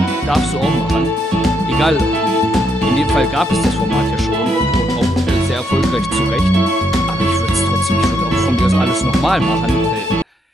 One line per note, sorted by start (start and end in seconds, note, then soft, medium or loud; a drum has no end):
0.00 0.58 F#4 medium
0.00 0.58 F#5 loud
0.07 0.18 C#4 medium
0.07 0.18 E4 medium
0.07 0.19 B4 medium
0.07 open hi-hat medium
0.07 high conga soft
0.22 0.32 C#2 medium
0.22 muted clean electric guitar stroke soft
0.22 closed hi-hat soft
0.35 0.55 A1 medium
0.35 muted clean electric guitar stroke soft
0.35 kick loud
0.35 snare loud
0.35 clap medium
0.35 closed hi-hat medium
0.35 high conga medium
0.49 muted clean electric guitar stroke soft
0.49 closed hi-hat soft
0.49 muted conga soft
0.62 1.03 A1 medium
0.62 0.76 E4 medium
0.62 0.77 G#4 medium
0.62 4.43 A4 medium
0.62 0.76 C#5 medium
0.62 4.43 A5 medium
0.62 open hi-hat medium
0.62 high conga medium
0.62 low conga medium
0.77 muted clean electric guitar stroke soft
0.77 closed hi-hat soft
0.90 1.04 E4 medium
0.90 1.04 G#4 medium
0.90 1.03 C#5 medium
0.90 kick loud
0.90 closed hi-hat medium
1.04 muted clean electric guitar stroke soft
1.04 closed hi-hat soft
1.17 muted clean electric guitar stroke soft
1.17 open hi-hat medium
1.31 1.41 A1 loud
1.31 1.42 E4 medium
1.31 1.42 G#4 medium
1.31 1.41 C#5 medium
1.31 closed hi-hat soft
1.31 high conga medium
1.45 1.65 A1 medium
1.45 kick loud
1.45 snare loud
1.45 clap medium
1.45 closed hi-hat medium
1.45 high conga medium
1.59 muted clean electric guitar stroke soft
1.59 closed hi-hat soft
1.59 muted conga soft
1.59 high conga medium
1.71 1.93 C#2 loud
1.71 1.86 E4 medium
1.71 1.86 G#4 medium
1.71 1.85 C#5 loud
1.71 open hi-hat medium
1.71 low conga medium
1.86 muted clean electric guitar stroke soft
1.86 closed hi-hat medium
1.99 2.20 A2 loud
1.99 muted clean electric guitar stroke soft
1.99 kick loud
1.99 closed hi-hat medium
1.99 muted conga soft
2.13 2.24 E4 medium
2.13 2.25 G#4 medium
2.13 2.25 E5 medium
2.13 closed hi-hat soft
2.25 2.37 E4 medium
2.25 2.38 G#4 medium
2.25 2.38 E5 medium
2.25 open hi-hat medium
2.25 high conga soft
2.42 2.52 A2 medium
2.42 closed hi-hat soft
2.54 2.75 B1 medium
2.54 muted clean electric guitar stroke soft
2.54 kick loud
2.54 snare loud
2.54 clap loud
2.54 closed hi-hat medium
2.54 high conga medium
2.68 muted clean electric guitar stroke soft
2.68 closed hi-hat soft
2.81 3.09 G#1 medium
2.81 2.96 E4 medium
2.81 2.96 G#4 medium
2.81 2.95 C#5 medium
2.81 open hi-hat medium
2.81 high conga medium
2.81 low conga medium
2.97 muted clean electric guitar stroke soft
2.97 closed hi-hat soft
3.09 3.30 A1 medium
3.09 3.23 E4 medium
3.09 3.23 G#4 medium
3.09 3.22 C#5 medium
3.09 kick loud
3.09 closed hi-hat medium
3.09 muted conga soft
3.23 muted clean electric guitar stroke soft
3.23 closed hi-hat soft
3.23 muted conga soft
3.36 muted clean electric guitar stroke soft
3.36 open hi-hat medium
3.50 3.61 A1 medium
3.50 3.61 E4 soft
3.50 3.61 G#4 medium
3.50 3.60 C#5 medium
3.50 closed hi-hat soft
3.50 high conga medium
3.64 3.85 A1 medium
3.64 kick loud
3.64 snare loud
3.64 clap medium
3.64 closed hi-hat medium
3.64 muted conga soft
3.64 high conga medium
3.76 muted clean electric guitar stroke soft
3.76 closed hi-hat soft
3.76 muted conga soft
3.76 high conga medium
3.90 4.12 C#2 medium
3.90 4.05 E4 medium
3.90 4.04 G#4 medium
3.90 4.03 C#5 medium
3.90 open hi-hat medium
3.90 low conga medium
4.04 muted clean electric guitar stroke soft
4.04 closed hi-hat medium
4.17 4.40 A2 loud
4.17 muted clean electric guitar stroke soft
4.17 kick loud
4.17 closed hi-hat medium
4.32 4.44 E4 medium
4.32 4.45 G#4 medium
4.32 4.45 E5 medium
4.32 closed hi-hat soft
4.46 4.57 E4 medium
4.46 4.57 G#4 medium
4.46 5.00 B4 medium
4.46 4.58 E5 medium
4.46 5.00 B5 medium
4.46 open hi-hat medium
4.46 high conga soft
4.60 4.70 C#2 medium
4.60 muted clean electric guitar stroke soft
4.60 closed hi-hat soft
4.72 4.94 A1 medium
4.72 muted clean electric guitar stroke soft
4.72 kick loud
4.72 snare medium
4.72 muted conga soft
4.72 high conga medium
4.87 muted clean electric guitar stroke soft
4.87 snare medium
5.01 5.22 F1 medium
5.01 snare loud
5.01 high conga medium
5.01 low conga medium
5.15 muted clean electric guitar stroke soft
5.15 snare medium
5.27 5.49 F#1 medium
5.27 5.42 E4 medium
5.27 5.43 A4 medium
5.27 5.42 C#5 medium
5.27 9.37 C#5 medium
5.27 9.37 C#6 medium
5.27 kick loud
5.27 crash medium
5.43 muted clean electric guitar stroke soft
5.43 closed hi-hat soft
5.56 muted clean electric guitar stroke soft
5.56 open hi-hat medium
5.69 5.81 F#1 medium
5.69 5.81 E4 soft
5.69 5.80 A4 soft
5.69 5.80 C#5 medium
5.69 closed hi-hat soft
5.69 high conga medium
5.84 6.04 A1 medium
5.84 kick loud
5.84 snare loud
5.84 clap medium
5.84 closed hi-hat medium
5.84 high conga medium
5.98 muted clean electric guitar stroke soft
5.98 closed hi-hat soft
5.98 muted conga soft
5.98 high conga medium
6.11 6.32 C#2 medium
6.11 6.25 E4 medium
6.11 6.26 A4 medium
6.11 6.25 C#5 loud
6.11 open hi-hat medium
6.11 low conga medium
6.26 muted clean electric guitar stroke soft
6.26 closed hi-hat medium
6.39 6.59 F#2 medium
6.39 muted clean electric guitar stroke soft
6.39 kick loud
6.39 closed hi-hat medium
6.39 muted conga soft
6.52 6.66 E4 medium
6.52 6.66 A4 medium
6.52 6.66 E5 medium
6.52 closed hi-hat soft
6.52 muted conga soft
6.65 6.78 E4 medium
6.65 6.78 A4 medium
6.65 6.78 E5 medium
6.65 open hi-hat medium
6.65 high conga soft
6.81 6.90 F#1 loud
6.81 muted clean electric guitar stroke soft
6.81 closed hi-hat soft
6.93 7.14 A1 medium
6.93 muted clean electric guitar stroke soft
6.93 kick loud
6.93 snare loud
6.93 clap loud
6.93 closed hi-hat medium
6.93 muted conga soft
6.93 high conga medium
7.08 muted clean electric guitar stroke soft
7.08 closed hi-hat medium
7.20 7.41 F1 medium
7.20 7.35 E4 medium
7.20 7.35 A4 medium
7.20 7.34 C#5 medium
7.20 open hi-hat medium
7.20 high conga medium
7.20 low conga medium
7.35 muted clean electric guitar stroke soft
7.35 closed hi-hat soft
7.48 7.80 F#1 loud
7.48 7.63 E4 medium
7.48 7.63 A4 medium
7.48 7.62 C#5 medium
7.48 kick loud
7.48 closed hi-hat medium
7.48 muted conga soft
7.63 muted clean electric guitar stroke soft
7.63 closed hi-hat soft
7.63 muted conga soft
7.76 muted clean electric guitar stroke soft
7.76 open hi-hat medium
7.90 8.00 F#1 medium
7.90 8.01 E4 medium
7.90 8.01 A4 medium
7.90 8.00 C#5 medium
7.90 closed hi-hat soft
7.90 high conga medium
8.04 8.32 A1 medium
8.04 kick loud
8.04 snare loud
8.04 clap medium
8.04 closed hi-hat medium
8.04 muted conga soft
8.04 high conga medium
8.19 muted clean electric guitar stroke soft
8.19 closed hi-hat soft
8.19 high conga medium
8.30 8.51 F#1 loud
8.30 8.45 E4 medium
8.30 8.45 A4 loud
8.30 8.45 C#5 medium
8.30 open hi-hat medium
8.30 low conga medium
8.45 muted clean electric guitar stroke soft
8.45 closed hi-hat medium
8.59 8.79 F#2 loud
8.59 muted clean electric guitar stroke soft
8.59 kick loud
8.59 closed hi-hat medium
8.72 8.84 E4 medium
8.72 8.85 A4 medium
8.72 8.85 E5 medium
8.72 closed hi-hat soft
8.86 8.97 E4 medium
8.86 8.97 A4 medium
8.86 8.97 E5 medium
8.86 open hi-hat medium
8.86 high conga soft
9.01 9.10 C#2 medium
9.01 closed hi-hat soft
9.13 9.34 A1 loud
9.13 muted clean electric guitar stroke soft
9.13 kick loud
9.13 snare loud
9.13 clap medium
9.13 closed hi-hat medium
9.13 muted conga soft
9.13 high conga medium
9.28 muted clean electric guitar stroke soft
9.28 closed hi-hat medium
9.28 muted conga soft
9.40 9.82 A1 medium
9.40 9.55 E4 medium
9.40 9.55 G#4 medium
9.40 10.22 A4 medium
9.40 9.54 C#5 medium
9.40 10.22 A5 loud
9.40 open hi-hat medium
9.40 high conga medium
9.40 low conga medium
9.55 muted clean electric guitar stroke soft
9.55 closed hi-hat soft
9.68 9.82 E4 medium
9.68 9.83 G#4 medium
9.68 9.82 C#5 medium
9.68 kick loud
9.68 closed hi-hat medium
9.83 muted clean electric guitar stroke medium
9.83 closed hi-hat soft
9.83 muted conga soft
9.96 muted clean electric guitar stroke soft
9.96 open hi-hat medium
10.10 10.20 A1 loud
10.10 10.21 E4 medium
10.10 10.21 G#4 medium
10.10 10.20 C#5 medium
10.10 closed hi-hat soft
10.10 high conga medium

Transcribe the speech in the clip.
darfst du auch machen. Egal, in dem Fall gab es das Format ja schon und, und auch äh, sehr erfolgreich zu Recht. Aber ich würde es trotzdem, ich würde auch von mir aus alles nochmal machen, weil